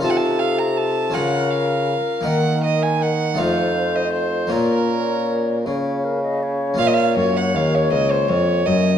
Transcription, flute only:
\new Staff \with { instrumentName = "Flute" } { \time 6/8 \key bes \minor \tempo 4. = 53 a'4. bes'4.~ | bes'4 r8 c''4. | des''4. des''8 bes'16 ees''16 des''8 | des''2. | }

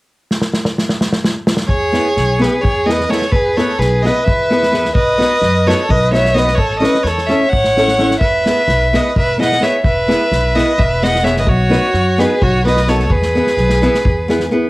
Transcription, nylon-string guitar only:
\new Staff \with { instrumentName = "Nylon-string guitar" } { \time 7/8 \key e \major \tempo 4 = 129 r2. r8 | r8 <b e' gis' b'>8 r8 <b e' gis' b'>8 r8 <b e' gis' b'>8 <b e' gis' b'>8 | r8 <b e' gis' b'>8 r8 <b e' gis' b'>8 r8 <b e' gis' b'>8 <b e' gis' b'>8 | r8 <b dis' fis' b'>8 r8 <b dis' fis' b'>8 r8 <b dis' fis' b'>8 <b dis' fis' b'>8 |
r8 <cis' e' a' cis''>8 r8 <cis' e' a' cis''>8 r8 <cis' e' a' cis''>8 <cis' e' a' cis''>8 | r8 <b e' gis' b'>8 r8 <b e' gis' b'>8 r8 <b e' gis' b'>8 <b e' gis' b'>8 | r8 <b e' gis' b'>8 r8 <b e' gis' b'>8 r8 <b e' gis' b'>8 <b e' gis' b'>8 | r8 <b dis' fis' b'>8 r8 <b dis' fis' b'>8 r8 <b dis' fis' b'>8 <b dis' fis' b'>8 |
r8 <b e' gis' b'>8 r8 <b e' gis' b'>8 r8 <b e' gis' b'>8 <b e' gis' b'>8 | }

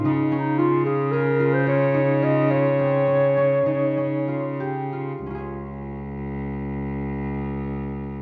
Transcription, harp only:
\new Staff \with { instrumentName = "Harp" } { \time 9/8 \key des \lydian \tempo 4. = 66 ees'8 des'8 f'8 f'8 aes'8 f'8 f'8 ees'8 f'8 | f'8 c'8 des'8 des'8 ees'8 des'8 f'8 g'8 f'8 | <des' f' aes' des''>1~ <des' f' aes' des''>8 | }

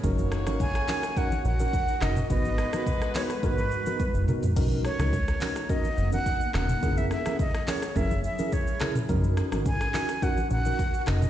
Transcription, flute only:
\new Staff \with { instrumentName = "Flute" } { \time 4/4 \key b \major \tempo 4 = 106 r4 gis''4 fis''8 fis''4 dis''8 | dis''4. cis''8 b'4. r8 | r8 cis''4. dis''8. fis''8. fis''8~ | fis''16 e''16 e''8 dis''8 cis''8 e''8 e''8 cis''8. r16 |
r4 gis''4 fis''8 fis''8.~ fis''32 fis''32 dis''8 | }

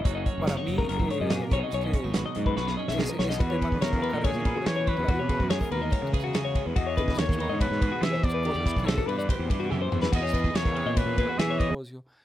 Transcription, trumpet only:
\new Staff \with { instrumentName = "Trumpet" } { \time 4/4 \key fis \mixolydian \tempo 4 = 143 r1 | r1 | b'4 ais'4 gis'4 cis''8 b'8~ | b'4 gis'8 ais'4 r4. |
dis''4 cis''4 b'4 e''8 d''8~ | d''4 a'8 b'4 r4. | dis''4 cis''4 b'4 e''8 dis''8 | }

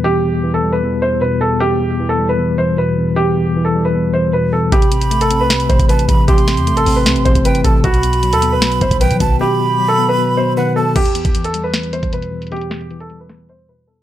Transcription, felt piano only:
\new Staff \with { instrumentName = "Felt piano" } { \time 4/4 \key e \minor \tempo 4 = 154 g'4~ g'16 a'8 b'8. c''8 b'8 a'8 | g'4~ g'16 a'8 b'8. c''8 b'4 | g'4~ g'16 a'8 b'8. c''8 b'8 a'8 | g'4~ g'16 a'8 b'8. c''8 b'4 |
g'4~ g'16 a'8 b'8. c''8 b'8 a'8 | fis'4~ fis'16 a'8 b'8. c''8 b'4 | g'4~ g'16 a'8 b'8. c''8 b'8 a'8 | g'4~ g'16 a'8 b'8. c''8 b'4 |
g'4~ g'16 a'8 b'8. c''8 b'8 a'8 | }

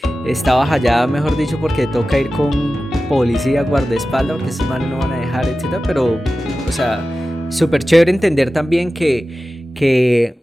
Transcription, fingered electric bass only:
\new Staff \with { instrumentName = "Fingered electric bass" } { \clef bass \time 4/4 \key e \major \tempo 4 = 145 e,4 e,4 e4 b,,8 a,,8~ | a,,4 a,,4 a,,4 e,4 | b,,4 b,,4 b,4 dis,8 e,8~ | e,4 e,4 e,4 b,,4 |
e,1~ | e,1 | }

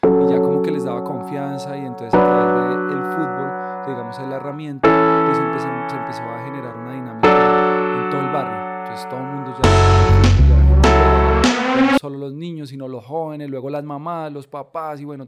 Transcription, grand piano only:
\new Staff \with { instrumentName = "Grand piano" } { \time 4/4 \key fis \minor \tempo 4 = 100 <fis cis' a'>2.~ <fis cis' a'>8 <fis d' b'>8~ | <fis d' b'>2.~ <fis d' b'>8 r8 | <e cis' a'>1 | <fis d' a'>1 |
<fis e' a'>4 r4 <fis e' a'>4 r4 | }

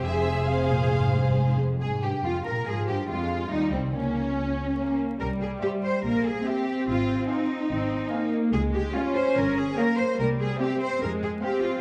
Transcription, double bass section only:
\new Staff \with { instrumentName = "Double bass section" } { \clef bass \time 4/4 \key f \minor \tempo 4 = 143 f,,2.~ f,,8 r8 | aes,8 g,8 f,8 bes,8 aes,8 g,8 f,4 | ees,8 c,8 des,2~ des,8 r8 | c,4 r4 bes,,4 r4 |
aes,,4 r4 aes,,4 r4 | des,4 r4 g,,4 r4 | c,4 r4 f,4 r4 | }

